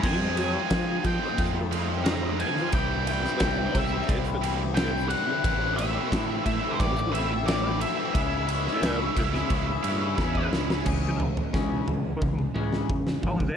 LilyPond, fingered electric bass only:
\new Staff \with { instrumentName = "Fingered electric bass" } { \clef bass \time 4/4 \key des \lydian \tempo 4 = 89 f,4 f8 f16 r16 f,2 | c,4 c,8 c,8 c,2 | a,,4 a,8 a,16 r16 a,,2 | des,4 des,8 des,8 des,8 g,8 fes,8 des,8 |
des,4 des,8 des,8 des,8 des,8 des8 aes,,16 des,16 | }